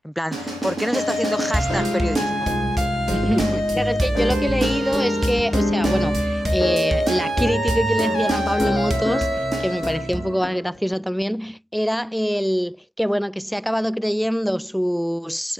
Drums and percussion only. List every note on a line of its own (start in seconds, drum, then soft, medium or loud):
0.31 snare medium
0.47 snare medium
0.62 snare medium
0.77 snare medium
0.93 snare medium
1.08 snare medium
1.24 snare medium
1.39 snare medium
1.54 kick loud
1.54 crash medium
1.85 closed hi-hat medium
2.00 kick medium
2.15 snare loud
2.15 closed hi-hat medium
2.46 kick medium
2.46 closed hi-hat medium
2.77 kick medium
2.77 closed hi-hat medium
3.08 closed hi-hat medium
3.38 snare medium
3.38 closed hi-hat medium
3.69 closed hi-hat medium
4.00 kick loud
4.00 closed hi-hat medium
4.16 snare soft
4.30 kick medium
4.30 closed hi-hat medium
4.61 snare loud
4.61 closed hi-hat medium
4.93 closed hi-hat medium
5.23 kick loud
5.23 closed hi-hat medium
5.53 kick medium
5.53 closed hi-hat medium
5.84 snare loud
5.84 closed hi-hat medium
6.15 closed hi-hat medium
6.45 kick medium
6.45 closed hi-hat medium
6.76 closed hi-hat medium
6.91 kick medium
7.07 snare loud
7.07 closed hi-hat medium
7.38 kick medium
7.38 closed hi-hat medium
7.68 kick medium
7.68 closed hi-hat medium
7.99 closed hi-hat medium
8.29 snare loud
8.29 closed hi-hat medium
8.45 snare soft
8.60 closed hi-hat medium
8.91 kick loud
8.91 closed hi-hat medium
9.21 kick medium
9.21 closed hi-hat medium
9.52 snare loud
9.52 closed hi-hat medium
9.83 closed hi-hat medium
10.13 kick medium
10.13 high tom medium
10.44 mid tom medium
10.59 mid tom medium
10.75 mid tom medium
11.05 floor tom medium
11.21 floor tom medium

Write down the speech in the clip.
En plan, ¿por qué no se está haciendo hashtag periodismo? Claro, es que yo lo que he leído es que, o sea, bueno, eh, la crítica que le hacían a Pablo Motos, que me parecía un poco más graciosa también, era el que, bueno, que se ha acabado creyendo su